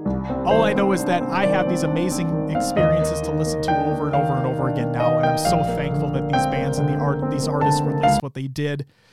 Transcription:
grand piano
0.05 C2
0.30 C4
0.51 D#3 C5
0.75 C4
0.99 D4
1.21 C4
1.43 D#3 D5
1.67 C4
1.88 D4
2.11 C4
2.32 D#3
2.55 C4 F5
2.77 D#2 D#5
3.01 A#3
3.23 D#3
3.46 A#3
3.68 D4 G5
3.92 A#3
4.13 D#3 F5
4.35 A#3
4.59 D4
4.79 A#3
5.00 D#3 D#5
5.23 A#3 G5
5.45 A#1 F5
5.68 A#3
5.91 D3
6.13 A#3
6.33 C4 G5
6.56 A#3
6.77 D3
7.00 A#3
7.22 C4
7.42 A#3
7.61 D3 A5
7.84 A#3
8.03 C#2 F5

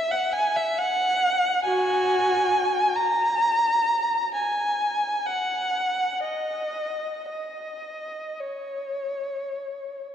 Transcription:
violin
0.12 F#5
0.33 G#5
0.56 E5
0.79 F#5
1.65 F#4 G#5
2.96 A#5
4.35 G#5
5.27 F#5
6.24 D#5
7.30 D#5
8.40 C#5

